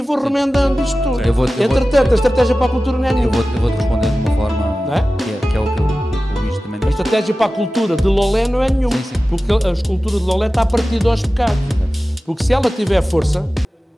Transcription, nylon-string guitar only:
0.54 0.75 F#4 medium
0.78 0.98 E4 medium
1.24 1.68 F#4 medium
1.71 1.91 B4 medium
1.94 2.14 C#5 medium
2.17 2.37 A4 medium
2.41 2.61 C#5 medium
2.64 2.84 B4 medium
3.10 3.30 A4 medium
3.33 3.66 G#4 medium
3.68 4.23 E4 medium
4.27 4.47 D4 medium
4.49 4.70 E4 medium
4.96 5.40 F#4 medium
5.43 5.63 G#4 medium
5.66 5.86 A4 medium
5.89 6.09 F#4 medium
6.13 6.33 G4 loud
6.36 6.56 B4 medium
6.82 7.02 A4 medium
7.06 7.38 G4 medium
7.40 7.95 E4 medium

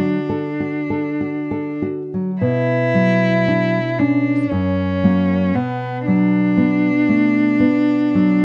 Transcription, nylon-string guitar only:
0.00 2.38 D3 soft
0.00 0.17 F#3 soft
0.00 0.48 F#4 soft
0.29 0.79 A4 soft
0.60 1.09 F#4 soft
0.90 1.39 A4 soft
1.21 1.71 F#4 soft
1.51 2.02 A4 soft
1.82 2.30 F#4 soft
2.14 2.42 F#3 soft
2.41 4.46 B2 soft
2.94 3.78 F#3 soft
3.48 4.30 D4 soft
3.99 4.51 C#4 soft
4.51 5.52 F#2 soft
5.04 5.51 F#3 soft
5.04 5.52 A#3 soft
5.55 8.44 B2 soft
6.08 6.89 F#3 soft
6.57 7.39 B3 soft
7.09 7.60 A3 soft
7.60 8.44 B3 soft
8.15 8.44 F#3 soft

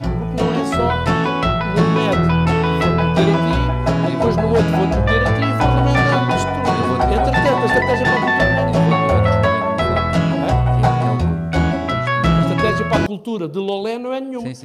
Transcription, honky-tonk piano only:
2.82 2.92 B4 loud
2.82 2.92 E5 medium
2.82 2.92 G#5 loud
2.99 3.10 B4 medium
2.99 3.09 E5 medium
2.99 3.10 G#5 loud
3.17 3.27 B4 medium
3.17 3.27 E5 medium
3.17 3.27 G#5 medium
3.33 3.44 B4 medium
3.33 3.44 E5 medium
3.33 3.44 G#5 medium
3.51 3.61 B4 medium
3.51 3.62 E5 medium
3.51 3.62 G#5 medium
3.68 3.79 B4 medium
3.68 3.79 E5 medium
3.68 3.79 G#5 medium
3.86 3.97 B4 loud
3.86 3.97 E5 loud
3.86 3.97 G#5 loud
4.03 4.14 B4 loud
4.03 4.14 E5 medium
4.03 4.14 G#5 loud
4.20 4.31 B4 loud
4.20 4.31 E5 loud
4.20 4.31 B5 loud
4.38 4.49 B4 loud
4.38 4.49 E5 loud
4.38 4.49 G#5 loud
4.55 4.66 B4 medium
4.55 4.66 E5 medium
4.55 4.66 G#5 loud
4.73 4.83 B4 medium
4.73 4.83 E5 medium
4.73 4.84 F#5 medium
4.91 5.01 B4 medium
4.91 5.01 E5 medium
4.91 5.02 G#5 medium
5.08 5.19 B4 medium
5.08 5.19 E5 medium
5.08 5.19 G#5 medium
5.25 5.36 B4 loud
5.25 5.36 E5 medium
5.25 5.36 G#5 loud
5.42 5.53 B4 medium
5.42 5.53 E5 medium
5.42 5.53 G#5 medium
5.60 5.71 B4 loud
5.60 5.71 D#5 loud
5.60 5.71 F#5 loud
5.78 5.88 B4 loud
5.78 5.88 D#5 medium
5.78 5.88 F#5 loud
5.95 6.05 B4 medium
5.95 6.06 D#5 medium
5.95 6.06 F#5 loud
6.12 6.23 B4 medium
6.12 6.23 D#5 medium
6.12 6.23 F#5 medium
6.29 6.40 B4 medium
6.29 6.40 D#5 medium
6.29 6.40 F#5 medium
6.47 6.58 B4 medium
6.47 6.58 D#5 medium
6.47 6.58 F#5 medium
6.64 6.75 B4 loud
6.64 6.75 D#5 medium
6.64 6.75 F#5 loud
6.83 6.93 B4 medium
6.83 6.93 D#5 medium
6.83 6.93 G#5 loud
6.99 7.10 B4 loud
6.99 7.10 D#5 loud
6.99 7.10 F#5 loud
7.17 7.28 B4 loud
7.17 7.28 D#5 loud
7.17 7.28 F#5 loud
7.34 7.45 B4 medium
7.34 7.45 D#5 medium
7.34 7.45 F#5 medium
7.52 7.63 B4 medium
7.52 7.63 D#5 medium
7.52 7.63 F#5 medium
7.70 7.80 B4 medium
7.70 7.80 D#5 medium
7.70 7.80 F#5 medium
7.87 7.97 B4 medium
7.87 7.97 D#5 medium
7.87 7.97 F#5 medium
8.05 8.15 B4 loud
8.05 8.15 D#5 medium
8.05 8.15 F#5 loud
8.22 8.32 B4 medium
8.22 8.32 D#5 medium
8.22 8.33 F#5 medium
8.40 8.50 C#5 loud
8.40 8.50 E5 loud
8.40 8.50 A5 loud
8.57 8.67 C#5 loud
8.57 8.67 E5 medium
8.57 8.68 A5 loud
8.74 8.85 C#5 medium
8.74 8.85 E5 medium
8.74 8.85 A5 loud
8.92 9.02 C#5 medium
8.92 9.02 E5 medium
8.92 9.02 F#5 medium
9.08 9.19 C#5 medium
9.08 9.19 E5 medium
9.08 9.19 F#5 medium
9.26 9.37 C#5 medium
9.26 9.37 E5 medium
9.26 9.37 A5 medium
9.44 9.54 C#5 loud
9.44 9.54 E5 loud
9.44 9.54 B5 loud
9.61 9.71 C#5 medium
9.61 9.72 E5 medium
9.61 9.72 A5 medium
9.78 9.89 B4 medium
9.78 9.89 E5 loud
9.78 9.89 G#5 loud
9.96 10.06 B4 loud
9.96 10.06 E5 medium
9.96 10.07 G#5 loud
10.14 10.24 B4 medium
10.14 10.24 E5 medium
10.14 10.24 G#5 medium
10.31 10.42 B4 medium
10.31 10.42 E5 medium
10.31 10.42 G#5 medium
10.48 10.59 B4 loud
10.48 10.59 D#5 medium
10.48 10.59 F#5 loud
10.66 10.76 B4 medium
10.66 10.76 D#5 medium
10.66 10.77 F#5 loud
10.83 10.94 B4 loud
10.83 10.94 D#5 loud
10.83 10.94 F#5 loud
11.01 11.11 B4 loud
11.01 11.11 D#5 medium
11.01 11.11 F#5 loud

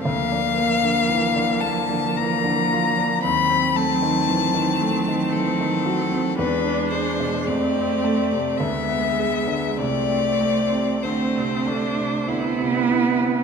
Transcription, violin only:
0.04 1.63 F5 medium
1.61 2.18 A5 medium
2.17 3.22 A#5 medium
3.23 3.78 B5 medium
3.76 5.34 A5 medium
5.32 6.37 A4 medium
6.37 6.91 B4 medium
6.91 7.48 C5 medium
7.47 8.59 D5 medium
8.57 9.79 E5 medium
9.77 11.04 D5 medium
11.03 12.89 C5 medium

